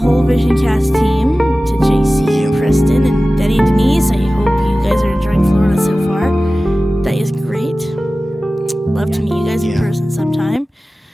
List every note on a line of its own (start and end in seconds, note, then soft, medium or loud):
0.00 0.10 D3 medium
0.00 1.76 A#3 medium
0.00 1.77 C4 medium
0.00 0.50 F4 loud
0.00 2.64 D6 medium
0.04 1.58 C2 loud
0.04 1.78 D#3 medium
0.04 1.79 A#3 medium
0.04 1.77 D4 medium
0.04 1.78 G4 medium
0.50 0.94 G4 medium
0.94 1.34 A4 medium
1.40 1.83 A#4 medium
1.63 1.82 A#1 medium
1.80 2.20 F1 loud
1.80 2.65 D#3 medium
1.80 2.67 A3 medium
1.80 2.68 A3 medium
1.80 2.69 C4 medium
1.80 2.69 D4 medium
1.80 2.26 G4 medium
1.80 2.67 G5 medium
1.80 2.69 G5 medium
2.27 3.62 G#4 medium
2.67 3.08 B1 loud
2.67 3.56 D#3 medium
2.67 3.56 G#3 medium
2.67 3.57 A#3 medium
2.67 3.57 C#4 medium
2.67 3.57 F#4 medium
2.67 3.56 A#4 medium
2.67 3.56 G#5 medium
2.67 3.56 C#6 medium
3.13 3.59 F1 medium
3.56 5.11 A#1 loud
3.56 3.64 C3 medium
3.56 5.30 G3 medium
3.56 5.31 A#3 medium
3.56 7.07 D4 medium
3.56 5.32 G4 medium
3.56 4.42 A4 medium
3.56 5.32 A5 medium
3.56 5.32 C6 medium
3.61 5.33 D3 medium
3.61 5.32 C4 medium
3.61 5.32 F4 medium
4.46 4.87 A#4 medium
4.91 6.18 C5 medium
5.16 5.35 A1 medium
5.33 5.73 C2 loud
5.33 7.06 D#3 medium
5.33 7.07 G3 medium
5.33 7.07 A#3 medium
5.33 7.08 F4 medium
5.33 7.08 G5 medium
5.33 7.08 D#6 medium
5.37 7.08 D4 medium
5.37 6.21 F4 medium
5.78 6.23 A4 loud
6.22 6.61 D#2 medium
6.22 6.67 F4 medium
6.66 7.05 G1 medium
6.66 7.56 G4 loud
7.10 8.38 C3 soft
7.10 8.38 D#3 soft
7.10 8.39 A#3 medium
7.55 7.99 A4 medium
7.98 8.43 A#4 medium
8.42 9.33 G4 medium
8.86 9.47 F2 medium
8.86 9.48 D#3 soft
8.86 9.48 A3 medium
9.31 10.21 F4 medium
9.75 10.56 B2 soft
9.75 10.56 D#3 soft
9.75 10.56 A#3 medium
10.19 10.56 D#4 medium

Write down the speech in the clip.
whole Vision Cast team, to JC Yep. and Preston and Denny and Denise. I hope you guys are enjoying Florida so far. That is great. Love to meet you guys in person sometime.